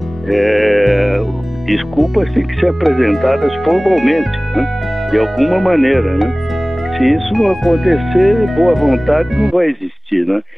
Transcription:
Already playing: E2 B3 F#4
0.01 E3 G#3
0.31 F#4
0.58 B3
0.86 B1 B2 E4
1.14 B3
1.43 E4
1.71 E3 A3
1.99 B1 B2 F#4
2.29 D#4
2.57 E2 G#4
2.86 F#5
3.00 E5
3.14 G#3 B3 G#4
3.41 B3 F#5
3.70 G#3 C#5
3.98 G#5
4.25 G#1 G#2 B4
4.55 F#5
4.81 D#4 G#4 E5
5.08 G#4 D#5
5.37 D#4 B4
5.92 E1 E2 G#4
6.21 F#5
6.36 E5
6.49 B3 E4 G#4
6.78 E4 F#5
7.06 G#2
7.34 A2 G#5
7.61 B1 B2 E3 A3 B3 B4
7.65 E4
7.92 F#5
8.19 A3 B3 E4
8.47 B3 D#5
8.74 B1 B2 D#3 A3 D#4 B4
8.79 F#4
9.30 C#2 C#3 G#3 E4 C#5

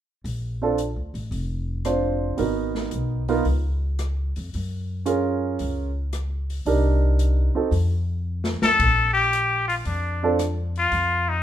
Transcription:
0.24 A#1, open hi-hat
0.62 C4 D4 F4 A4
0.78 closed hi-hat
0.96 D2
1.14 A1, open hi-hat
1.31 F1, open hi-hat
1.85 C4 D4 F4 C5, cross-stick, closed hi-hat
2.37 G#1 B3 D#4 F#4 A#4, open hi-hat
2.75 snare
2.91 B1, closed hi-hat
3.28 B3 D#4 F4 A#4, open hi-hat
3.45 C#2, open hi-hat
3.99 cross-stick, closed hi-hat
4.36 F2, open hi-hat
4.54 F#2, open hi-hat
5.06 C#4 F4 G#4 A#4, closed hi-hat
5.59 C#2, open hi-hat
6.13 cross-stick, closed hi-hat
6.50 open hi-hat
6.66 C2 D4 D#4 G4 A#4, open hi-hat
7.19 closed hi-hat
7.55 C4 D#4 F#4 A4, muted upright bass stroke
7.71 F2, open hi-hat
8.44 snare
8.62 F2 A4, snare
8.79 A#1, kick, ride
9.13 G4
9.33 closed hi-hat
9.68 F4, open hi-hat
9.85 F2 D4, open hi-hat
10.23 C4 D4 F4 A4
10.39 cross-stick, closed hi-hat
10.76 F4, open hi-hat
10.92 F2, open hi-hat
11.29 D#4

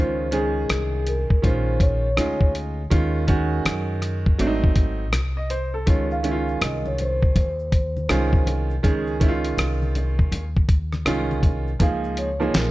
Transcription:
Already playing: C#2 D#3 G#3 C#4 F4 G#4 C5
0.31 D#3 G#3 C#4 G#4, closed hi-hat
0.69 C2, cross-stick, closed hi-hat
1.07 A#4, closed hi-hat
1.30 muted upright bass stroke, kick
1.42 A#1 D#3 G#3 C#4 F4 C5, kick, closed hi-hat
1.80 C#5, kick, closed hi-hat
2.17 D2 G#3 C#4 D#4 F4, cross-stick, closed hi-hat
2.41 kick
2.55 closed hi-hat
2.90 D#2 D#3 G#3 C#4 F4, kick, closed hi-hat
3.27 D#3 G#3 C#4 F#4, kick, closed hi-hat
3.65 F#2, cross-stick, closed hi-hat
4.02 cross-stick, closed hi-hat
4.26 kick
4.38 G#1 F#3 A3 C4 D4, closed hi-hat
4.47 D#4
4.64 kick
4.76 kick, closed hi-hat
5.13 C2, cross-stick, closed hi-hat
5.37 D#5
5.50 C5, closed hi-hat
5.74 A4
5.86 C#2 D#3 G#3 C#4 F4 C#5, kick, closed hi-hat, shaker
6.11 F5, shaker
6.23 D#3 G#3 C#4 E4, closed hi-hat, shaker
6.31 F4
6.48 shaker
6.61 C2 D#5, cross-stick, closed hi-hat, shaker
6.86 C#5, high conga, shaker
6.98 C5, closed hi-hat, low conga, shaker
7.22 kick, shaker
7.36 D#2, kick, closed hi-hat, low conga, shaker
7.59 shaker
7.72 kick, closed hi-hat, shaker
7.97 high conga, shaker
8.09 C2 D#3 G#3 C#4 F4, cross-stick, closed hi-hat, shaker
8.33 kick, shaker
8.47 closed hi-hat, high conga, low conga, shaker
8.70 shaker
8.83 C#2 D#3 G#3 C#4 G#4, kick, closed hi-hat, shaker
9.07 shaker
9.20 D#3 G#3 C#4 E4, kick, closed hi-hat, shaker
9.29 F4
9.45 closed hi-hat, shaker
9.57 C2, cross-stick, closed hi-hat, high conga, shaker
9.82 high conga, shaker
9.95 closed hi-hat, low conga, shaker
10.19 kick, shaker
10.32 D#2, closed hi-hat, low conga, shaker
10.56 kick, shaker
10.69 kick, closed hi-hat, shaker
10.93 cross-stick, high conga, shaker
11.05 C2 D#3 G#3 C#4 F4, cross-stick, closed hi-hat, shaker
11.31 high conga, shaker
11.43 kick, closed hi-hat, high conga, low conga, shaker
11.67 shaker
11.79 C#2 F3 A#3 D#4 G#4 F5, kick, closed hi-hat, shaker
12.04 shaker
12.17 C#5, closed hi-hat, shaker
12.40 F3 A#3 D#4 G#4, shaker
12.54 A#1 A#4, snare, closed hi-hat, high conga, shaker

